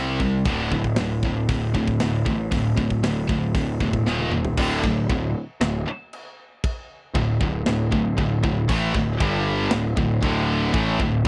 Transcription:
0.00 0.42 C2 loud
0.00 0.18 C3 medium
0.00 0.19 G3 medium
0.00 0.19 C4 loud
0.20 0.43 C3 medium
0.20 0.43 G3 medium
0.20 kick medium
0.45 0.69 D1 medium
0.45 0.70 D2 medium
0.45 0.70 A2 medium
0.45 0.70 D3 loud
0.45 kick loud
0.45 open hi-hat medium
0.72 0.95 D1 medium
0.72 0.95 D2 medium
0.72 0.95 A2 medium
0.72 kick medium
0.84 kick medium
0.96 1.45 D1 medium
0.96 1.21 D2 medium
0.96 1.21 A2 medium
0.96 snare loud
0.96 open hi-hat medium
1.23 1.47 D2 medium
1.23 1.47 A2 medium
1.23 kick medium
1.49 1.72 D1 medium
1.49 1.72 D2 medium
1.49 1.72 A2 medium
1.49 kick loud
1.49 open hi-hat medium
1.74 1.98 D1 medium
1.74 1.97 D2 medium
1.74 1.98 A2 medium
1.74 kick medium
1.88 kick medium
2.00 2.24 D1 medium
2.00 2.23 D2 medium
2.00 2.24 A2 medium
2.00 snare loud
2.00 open hi-hat medium
2.26 2.49 A1 medium
2.26 2.49 D2 medium
2.26 2.49 A2 medium
2.26 kick loud
2.51 2.75 D1 medium
2.51 2.75 D2 medium
2.51 2.75 A2 medium
2.51 kick loud
2.51 open hi-hat medium
2.76 3.01 D1 medium
2.76 3.00 D2 medium
2.76 3.01 A2 medium
2.76 kick medium
2.90 kick medium
3.03 3.27 D1 medium
3.03 3.26 D2 medium
3.03 3.27 A2 medium
3.03 snare loud
3.03 open hi-hat medium
3.27 3.52 D1 medium
3.27 3.52 D2 medium
3.27 3.52 A2 medium
3.27 kick medium
3.54 3.78 D1 medium
3.54 3.78 D2 medium
3.54 3.78 A2 medium
3.54 kick loud
3.54 open hi-hat medium
3.80 4.04 E1 medium
3.80 4.04 D2 medium
3.80 4.04 A2 medium
3.80 kick medium
3.93 kick medium
4.05 4.54 D#1 medium
4.05 4.31 D#2 loud
4.05 4.31 A#2 loud
4.05 4.31 D#3 medium
4.05 snare medium
4.19 high tom medium
4.32 4.56 D#2 medium
4.32 4.56 A#2 medium
4.32 mid tom medium
4.45 floor tom medium
4.57 4.82 D1 medium
4.57 4.83 D2 loud
4.57 4.84 A2 loud
4.57 4.84 D3 loud
4.57 kick loud
4.57 crash loud
4.57 china medium
4.84 5.08 D1 medium
4.84 5.05 D2 medium
4.84 5.05 A2 medium
4.84 kick medium
5.09 5.33 D1 medium
5.09 5.31 D2 medium
5.09 5.31 A2 medium
5.09 kick loud
5.09 china medium
5.61 5.85 D1 medium
5.61 5.82 D2 medium
5.61 5.82 A2 medium
5.61 snare loud
5.61 china medium
5.87 muted picked electric bass stroke soft
5.87 muted distorted electric guitar stroke medium
6.13 china medium
6.64 kick loud
6.64 china medium
7.14 7.38 D1 medium
7.14 7.36 D2 medium
7.14 7.36 A2 medium
7.14 kick loud
7.14 china medium
7.41 7.64 D1 medium
7.41 7.61 D2 medium
7.41 7.62 A2 medium
7.41 kick medium
7.66 7.90 D1 medium
7.66 7.87 D2 medium
7.66 7.87 A2 medium
7.66 snare loud
7.66 china medium
7.92 8.16 D1 medium
7.92 8.12 D2 medium
7.92 8.12 A2 medium
7.92 kick loud
8.18 8.41 D1 medium
8.18 8.38 D2 medium
8.18 8.38 A2 medium
8.18 kick medium
8.18 china medium
8.43 8.67 D1 medium
8.43 8.64 D2 medium
8.43 8.64 A2 medium
8.43 kick medium
8.69 8.93 A1 medium
8.69 8.94 A2 medium
8.69 8.94 E3 loud
8.69 8.95 A3 loud
8.69 kick loud
8.69 crash loud
8.69 china medium
8.94 9.18 D1 medium
8.94 9.15 D2 medium
8.94 9.16 A2 medium
8.94 kick medium
9.20 9.68 G1 loud
9.20 9.70 G2 loud
9.20 9.71 D3 loud
9.20 9.71 G3 loud
9.20 kick loud
9.20 china medium
9.71 9.96 D1 medium
9.71 9.92 D2 medium
9.71 9.92 A2 medium
9.71 snare loud
9.71 china medium
9.96 10.20 D1 medium
9.96 10.18 D2 medium
9.96 10.18 A2 medium
9.96 kick loud
10.22 10.70 D1 loud
10.22 10.73 D2 loud
10.22 10.73 A2 loud
10.22 10.74 D3 loud
10.22 kick loud
10.22 china medium
10.74 10.97 A1 medium
10.74 10.99 A2 loud
10.74 10.99 E3 loud
10.74 10.99 A3 loud
10.74 kick loud
10.74 china medium
11.00 11.23 D1 medium
11.00 11.20 D2 medium
11.00 11.20 A2 medium
11.00 kick medium

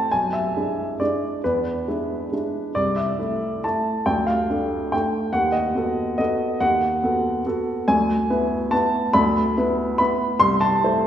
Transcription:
0.00 0.10 A5 medium
0.11 0.54 B1 soft
0.11 0.33 G#5 medium
0.33 1.00 E5 medium
0.56 0.97 G#3 soft
0.56 0.97 D4 soft
0.56 0.98 E4 soft
1.00 1.41 G#3 soft
1.00 1.41 D4 soft
1.00 1.41 E4 soft
1.00 1.44 D5 medium
1.44 1.86 E2 soft
1.44 2.76 B4 medium
1.88 2.29 G#3 soft
1.88 2.29 D4 soft
1.88 2.29 E4 soft
2.32 2.72 G#3 soft
2.32 2.72 D4 soft
2.32 2.73 E4 soft
2.75 3.18 C2 soft
2.75 2.97 D5 medium
2.96 3.63 E5 medium
3.19 3.60 A3 soft
3.19 3.60 E4 soft
3.64 4.03 A3 soft
3.64 4.03 E4 soft
3.64 4.07 A5 medium
4.06 4.48 D2 soft
4.06 4.27 G5 medium
4.27 4.93 F5 medium
4.50 4.90 A3 soft
4.50 4.90 D4 soft
4.50 4.90 A4 soft
4.92 5.30 A3 soft
4.92 5.31 D4 soft
4.92 5.31 A4 soft
4.92 5.34 G5 medium
5.33 5.74 D#2 soft
5.33 5.54 F#5 medium
5.52 6.16 D#5 medium
5.75 6.15 B3 soft
5.75 6.16 F#4 soft
5.75 6.16 A4 soft
6.18 6.57 B3 soft
6.18 6.57 F#4 soft
6.18 6.57 A4 soft
6.18 6.61 D#5 medium
6.60 7.01 D#2 soft
6.60 7.87 F#5 medium
7.03 7.41 B3 soft
7.03 7.41 F#4 soft
7.03 7.41 A4 soft
7.46 7.83 B3 soft
7.46 7.84 F#4 soft
7.46 7.84 A4 soft
7.88 8.28 D2 soft
7.88 8.72 G#5 medium
8.30 8.68 B3 soft
8.30 8.68 E4 soft
8.30 8.68 B4 soft
8.71 9.10 B3 soft
8.71 9.10 E4 soft
8.71 9.10 B4 soft
8.71 9.14 A5 medium
9.13 9.55 D2 medium
9.13 9.97 B5 medium
9.57 9.96 B3 soft
9.57 9.96 E4 soft
9.57 9.97 B4 soft
9.98 10.37 B3 soft
9.98 10.37 E4 soft
9.98 10.38 B4 soft
9.98 10.40 B5 medium
10.40 10.81 C2 medium
10.40 10.61 C6 medium
10.61 11.07 A5 medium
10.84 11.07 A3 soft
10.84 11.07 E4 soft
10.84 11.07 C5 soft

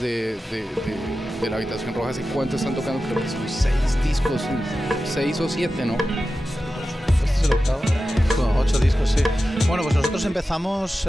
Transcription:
0.12 7.08 C#3 medium
0.12 6.21 F#4 medium
0.12 6.22 F#5 medium
0.28 7.08 E3 medium
0.33 7.08 F#3 medium
0.77 7.08 B3 medium
0.77 cross-stick medium
0.87 2.60 A3 medium
0.87 2.62 E4 medium
0.94 7.08 G#4 medium
0.94 2.64 G#4 medium
1.42 cross-stick medium
2.61 3.57 A3 medium
2.65 3.59 E4 medium
2.65 3.61 G#4 medium
3.16 cross-stick loud
3.60 4.24 E1 medium
4.25 cross-stick loud
4.35 6.08 G#3 medium
4.39 6.10 D#4 medium
4.39 6.12 F#4 medium
4.91 cross-stick loud
5.99 cross-stick loud
6.09 6.19 G#3 medium
6.09 6.21 D#4 medium
6.17 6.23 F#4 medium
7.08 7.72 F#1 medium
7.08 kick loud
7.43 shaker medium
7.52 cross-stick loud
7.65 shaker soft
7.83 9.55 A3 medium
7.83 kick loud
7.83 shaker medium
7.87 9.58 E4 medium
7.92 9.60 G#4 medium
8.09 shaker soft
8.17 8.31 E1 medium
8.17 kick loud
8.30 8.81 F#1 medium
8.30 cross-stick loud
8.30 shaker medium
8.74 shaker medium
8.82 9.46 F#1 loud
8.82 kick loud
9.17 kick medium
9.17 shaker medium
9.25 cross-stick loud
9.39 shaker soft
9.57 10.32 A3 medium
9.57 10.32 E4 medium
9.57 shaker medium
9.61 kick loud
9.65 10.32 G#4 medium
9.82 shaker soft
9.91 kick loud
10.04 cross-stick loud
10.04 shaker medium

